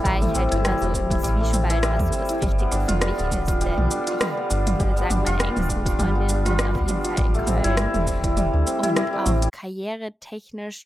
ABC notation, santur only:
X:1
M:4/4
L:1/16
Q:"Swing 16ths" 1/4=101
K:Am
V:1 name="Santur"
G, A, C E G, A, C E G, A, C E G, A, C E | G, B, D F G, B, D F G, B, D F G, B, D F | G, B, D F G, B, D F G, B, D F G, B, D F | G, A, C E G, A, C E G, A, C E G, G, C E |]